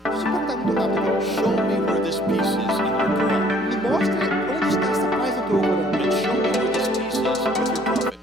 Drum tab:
HH |--------------------------------|--------------------------------|--------------------------------|--------------------------------|

HH |x---x-x-x---x---x---x-x-x---xx--|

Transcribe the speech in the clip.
Deixa eu perguntar muito rápido aqui. Show me where this peace is in your Quran, Me mostra onde está essa paz no teu Corão. and show me where this peace is with your prophet